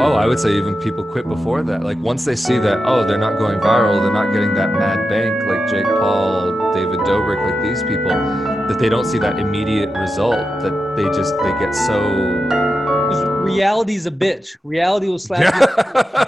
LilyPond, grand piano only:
<<
  \new Staff \with { instrumentName = "Grand piano" } { \time 6/8 \key a \major \tempo 4. = 54 r2. | <fis' fis''>8 <e' e''>4 <cis'' cis'''>8 <b' b''>4 | <cis'' cis'''>4 <d'' d'''>8 <cis'' cis'''>4 <a' a''>8 | <b' b''>8 <a' a''>4 <fis'' fis'''>8 <e'' e'''>4 |
<fis'' fis'''>4 <gis'' gis'''>8 <fis'' fis'''>4 <d'' d'''>8 | <b' b''>8 <a' a''>4 <f'' f'''>8 <cis'' cis'''>4 | }
  \new Staff \with { instrumentName = "Grand piano" } { \time 6/8 \key a \major <e, cis' e'>4. <e, b e'>4. | a,16 e'16 cis'16 d'16 cis'16 e16 gis,16 e'16 b16 cis'16 b16 e16 | a,16 e'16 a16 b16 e'16 a16 e'16 a16 e'16 a16 e'16 a16 | d,16 fis'16 a16 b16 a16 d16 cis,16 a'16 a16 b16 a16 e16 |
d,16 a'16 cis'16 d'16 cis'16 d16 a'16 cis'16 d16 a'16 cis'16 d16 | d,16 f'16 b16 cis'16 b16 d16 f'16 b16 d16 f'16 b16 d16 | }
>>